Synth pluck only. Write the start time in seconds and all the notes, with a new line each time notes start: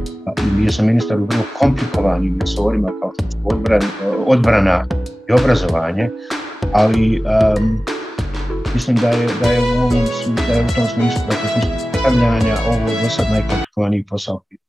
0.37 B3 E4 G#4
1.00 B3 E4 G#4
1.62 B3 E4 G#4
1.94 C#4 E4 A4
2.40 C#4 E4 A4
2.87 C#4 E4 A4
3.50 C#4 E4 A4
4.12 C#4 E4 A4
4.44 C#4 D#4 B4
4.90 C#4 D#4 B4
5.37 C#4 D#4 B4
6.00 C#4 D#4 B4
6.62 C#4 D#4 B4
6.93 E4 F#4 A4
7.40 E4 F#4 A4
7.87 E4 F#4 A4
8.50 E4 F#4 A4
9.12 E4 F#4 A4
9.43 B3 E4 G#4
9.90 B3 E4 G#4
10.37 B3 E4 G#4
11.00 B3 E4 G#4
11.62 B3 E4 G#4
11.94 C#4 E4 A4
12.40 C#4 E4 A4
12.87 C#4 E4 A4
13.50 C#4 E4 A4